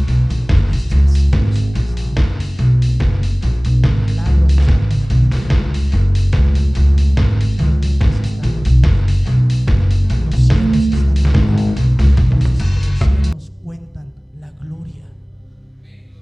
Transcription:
0.07 upright bass B1, open hi-hat
0.30 upright bass A#1, open hi-hat
0.49 upright bass F#1, kick, snare, open hi-hat
0.72 upright bass A#1, open hi-hat
0.91 upright bass C#2, open hi-hat
1.15 open hi-hat
1.33 upright bass G#1, kick, snare, open hi-hat
1.56 open hi-hat
1.75 upright bass A#1, open hi-hat
1.97 open hi-hat
2.17 upright bass F#1, kick, snare, open hi-hat
2.40 open hi-hat
2.59 upright bass B1, open hi-hat
2.82 open hi-hat
3.00 upright bass F#1, kick, snare, open hi-hat
3.23 open hi-hat
3.42 upright bass A#1, open hi-hat
3.65 upright bass B1, open hi-hat
3.84 upright bass G#1, kick, snare, open hi-hat
4.08 open hi-hat
4.26 upright bass C#2, open hi-hat
4.49 open hi-hat
4.58 snare
4.68 upright bass G#1, kick, snare, open hi-hat
4.91 open hi-hat
5.10 upright bass B1, open hi-hat
5.32 upright bass A#1, snare, open hi-hat
5.50 upright bass C#2, kick, snare, open hi-hat
5.74 open hi-hat
5.92 upright bass F#1, open hi-hat
6.15 open hi-hat
6.33 upright bass C#2, kick, snare, open hi-hat
6.55 open hi-hat
6.75 upright bass C#2, open hi-hat
6.98 open hi-hat
7.17 upright bass G#1, kick, snare, open hi-hat
7.41 open hi-hat
7.59 upright bass C#2, open hi-hat
7.83 open hi-hat
8.01 upright bass G#1, kick, snare, open hi-hat
8.24 open hi-hat
8.43 upright bass A#1, open hi-hat
8.65 upright bass B1, open hi-hat
8.84 upright bass F#1, kick, snare, open hi-hat
9.08 open hi-hat
9.27 upright bass B1, open hi-hat
9.50 open hi-hat
9.68 upright bass F#1, kick, snare, open hi-hat
9.91 open hi-hat
10.10 upright bass A#1, open hi-hat
10.32 upright bass B1, open hi-hat
10.50 upright bass D2, kick, snare, open hi-hat
10.73 open hi-hat
10.92 upright bass C#2, open hi-hat
11.16 open hi-hat
11.25 snare
11.34 upright bass G#1, kick, snare, open hi-hat
11.58 open hi-hat
11.76 upright bass B1, open hi-hat
11.99 upright bass C#2, snare, open hi-hat
12.17 upright bass B1, kick, snare, open hi-hat
12.32 mid tom
12.41 open hi-hat
12.45 floor tom
12.60 upright bass F#1, closed hi-hat, crash
12.83 closed hi-hat
13.01 upright bass C#2, kick, cross-stick, closed hi-hat
13.24 closed hi-hat

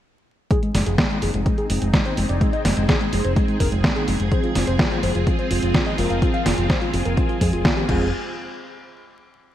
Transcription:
0.51 string machine C4 D#4 G#4, soft synth lead G#4, kick, closed hi-hat
0.63 soft synth lead G#3, closed hi-hat
0.74 fingered electric bass F1, soft synth lead G#3, snare, open hi-hat
0.86 fingered electric bass F1, soft synth lead G#4, closed hi-hat
0.98 soft synth lead G#3, kick, snare, closed hi-hat
1.10 soft synth lead G#3, closed hi-hat
1.22 fingered electric bass F1, soft synth lead G#4, open hi-hat
1.34 fingered electric bass F1, soft synth lead G#3, closed hi-hat
1.46 soft synth lead G#3, kick, closed hi-hat
1.58 soft synth lead G#4, closed hi-hat
1.70 fingered electric bass F1, soft synth lead G#3, open hi-hat
1.82 fingered electric bass F1, soft synth lead G#3, closed hi-hat
1.93 soft synth lead G#3, kick, snare, closed hi-hat
2.05 soft synth lead C5, closed hi-hat
2.17 fingered electric bass F1, soft synth lead G#3, open hi-hat
2.29 fingered electric bass F1, soft synth lead D5, closed hi-hat
2.41 soft synth lead G#3, kick, closed hi-hat
2.53 soft synth lead D#5, closed hi-hat
2.65 fingered electric bass F1, soft synth lead G#3, snare, open hi-hat
2.77 fingered electric bass F1, soft synth lead G#3, closed hi-hat
2.89 soft synth lead G#4, kick, snare, closed hi-hat
3.01 soft synth lead G#3, closed hi-hat
3.12 fingered electric bass F1, soft synth lead G#3, open hi-hat
3.24 fingered electric bass F1, soft synth lead C5, closed hi-hat
3.36 soft synth lead G#3, kick, closed hi-hat
3.48 soft synth lead G#3, closed hi-hat
3.60 fingered electric bass F1, soft synth lead A#4, kick, open hi-hat
3.72 fingered electric bass F1, soft synth lead G#3, closed hi-hat
3.84 soft synth lead G#3, kick, snare, closed hi-hat
3.96 soft synth lead G#4, closed hi-hat
4.08 fingered electric bass F1, soft synth lead G#3, open hi-hat
4.20 fingered electric bass F1, soft synth lead G#3, closed hi-hat
4.32 analog polysynth F3 G#3 C4 G#4, string machine C4 F4, soft synth lead C5, kick, closed hi-hat
4.44 soft synth lead F4, closed hi-hat
4.55 fingered electric bass F1, soft synth lead F4, snare, open hi-hat
4.67 fingered electric bass F1, soft synth lead C5, closed hi-hat
4.79 soft synth lead F4, kick, snare, closed hi-hat
4.91 soft synth lead F4, closed hi-hat
5.03 fingered electric bass F1, soft synth lead C5, open hi-hat
5.15 fingered electric bass F1, soft synth lead F4, closed hi-hat
5.27 soft synth lead F4, kick, closed hi-hat
5.39 soft synth lead C5, closed hi-hat
5.51 fingered electric bass F1, soft synth lead F4, open hi-hat
5.63 fingered electric bass F1, soft synth lead F4, closed hi-hat
5.74 soft synth lead F4, kick, snare, closed hi-hat
5.86 soft synth lead D#5, closed hi-hat
5.98 fingered electric bass F1, analog polysynth F3 G#3 C4 A#4, soft synth lead F4, open hi-hat
6.10 fingered electric bass F1, soft synth lead F5, closed hi-hat
6.22 analog polysynth F3 G#3 C4 G#4, soft synth lead F4, kick, closed hi-hat
6.34 soft synth lead F5, closed hi-hat
6.46 fingered electric bass F1, soft synth lead F4, snare, open hi-hat
6.58 fingered electric bass F1, soft synth lead F4, closed hi-hat
6.70 soft synth lead C5, kick, snare, closed hi-hat
6.82 soft synth lead F4, closed hi-hat
6.93 fingered electric bass F1, soft synth lead F4, open hi-hat
7.05 fingered electric bass F1, soft synth lead A#4, closed hi-hat
7.17 soft synth lead F4, kick, closed hi-hat
7.29 soft synth lead F4, closed hi-hat
7.41 fingered electric bass F2, soft synth lead G#4, kick, open hi-hat
7.53 fingered electric bass F1, soft synth lead F4, closed hi-hat
7.65 soft synth lead F4, kick, snare, closed hi-hat
7.77 soft synth lead G4, closed hi-hat
7.89 fingered electric bass F1, analog polysynth F3 G#3 C4 G#4, string machine C4 F4 G#4, soft synth lead G#4, kick, crash

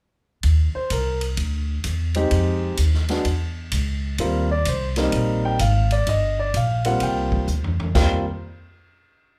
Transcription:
0.43 upright bass D#2, kick, ride
0.75 grand piano C5, muted upright bass stroke
0.90 upright bass C2, grand piano A#4, kick, hi-hat pedal, ride
1.21 ride
1.37 upright bass D2, kick, ride
1.84 upright bass E2, kick, hi-hat pedal, ride
2.14 grand piano G#3 C4 D#4 G4, ride
2.31 upright bass F2, kick, ride
2.77 upright bass D#2, kick, hi-hat pedal, ride
2.94 snare
3.09 grand piano G#3 B3 D4 F#4, snare, ride
3.25 upright bass E2, kick, ride
3.72 upright bass C#2, kick, hi-hat pedal, ride
4.18 upright bass D#2, grand piano G3 A#3 C4 F4, kick, ride
4.51 grand piano D5
4.65 upright bass C2, grand piano C5, kick, hi-hat pedal, ride
4.96 grand piano G3 A#3 C4 D#4, snare, ride
5.12 upright bass A#1, kick, ride
5.45 grand piano G5
5.59 upright bass G#1, grand piano F5, kick, hi-hat pedal, ride
5.91 grand piano D5, ride
6.07 upright bass G1, grand piano D#5, kick, ride
6.39 grand piano D5
6.54 upright bass A#1, grand piano F5, kick, hi-hat pedal, ride
6.85 grand piano G3 A#3 C4 F4 F#5, ride
7.00 upright bass C2, grand piano G5, kick, ride
7.32 kick
7.47 upright bass D2, hi-hat pedal
7.64 floor tom
7.80 floor tom
7.94 upright bass D#2, grand piano G3 A#3 C4 F4 G5, kick, snare, crash

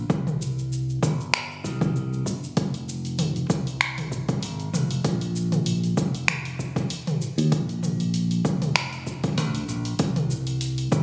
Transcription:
0.10 fingered electric bass C2, kick, shaker
0.27 mid tom, shaker
0.42 shaker
0.59 shaker
0.73 shaker
0.90 shaker
1.02 fingered electric bass G1, kick, mid tom, shaker
1.20 shaker
1.34 finger snap, shaker
1.51 shaker
1.64 fingered electric bass C2, kick, shaker
1.81 kick, mid tom, shaker
1.96 shaker
2.13 shaker
2.26 fingered electric bass G1, kick, shaker
2.44 shaker
2.57 fingered electric bass F1, kick, open hi-hat, shaker
2.74 open hi-hat, shaker
2.89 shaker
3.05 open hi-hat, shaker
3.19 mid tom, open hi-hat, shaker
3.36 open hi-hat, shaker
3.50 fingered electric bass C2, kick, shaker
3.67 open hi-hat, shaker
3.81 finger snap, open hi-hat, shaker
3.98 mid tom, open hi-hat, shaker
4.12 kick, shaker
4.28 kick, open hi-hat, shaker
4.43 fingered electric bass G#1, open hi-hat, shaker
4.60 open hi-hat, shaker
4.73 fingered electric bass F1, mid tom, shaker
4.91 open hi-hat, shaker
5.04 fingered electric bass A#1, kick, open hi-hat, shaker
5.21 open hi-hat, shaker
5.36 shaker
5.52 mid tom, open hi-hat, shaker
5.66 open hi-hat, shaker
5.84 open hi-hat, shaker
5.97 fingered electric bass F1, kick, shaker
6.15 open hi-hat, shaker
6.28 finger snap, mid tom, open hi-hat, shaker
6.45 open hi-hat, shaker
6.59 kick, shaker
6.76 kick, open hi-hat, shaker
6.90 open hi-hat, shaker
7.07 mid tom, open hi-hat, shaker
7.22 shaker
7.38 fingered electric bass D#2, open hi-hat, shaker
7.52 fingered electric bass A#1, kick, open hi-hat, shaker
7.69 open hi-hat, shaker
7.83 mid tom, shaker
8.00 open hi-hat, shaker
8.14 open hi-hat, shaker
8.31 open hi-hat, shaker
8.45 fingered electric bass F1, kick, shaker
8.62 mid tom, open hi-hat, shaker
8.76 finger snap, open hi-hat, shaker
8.93 open hi-hat, shaker
9.07 kick, shaker
9.24 kick, open hi-hat, shaker
9.37 fingered electric bass D2, mid tom, open hi-hat, shaker
9.55 open hi-hat, shaker
9.68 fingered electric bass A#1, shaker
9.85 open hi-hat, shaker
9.99 fingered electric bass C2, kick, open hi-hat, shaker
10.16 mid tom, open hi-hat, shaker
10.31 shaker
10.47 open hi-hat, shaker
10.61 open hi-hat, shaker
10.78 open hi-hat, shaker
10.92 fingered electric bass G1, kick, mid tom, shaker

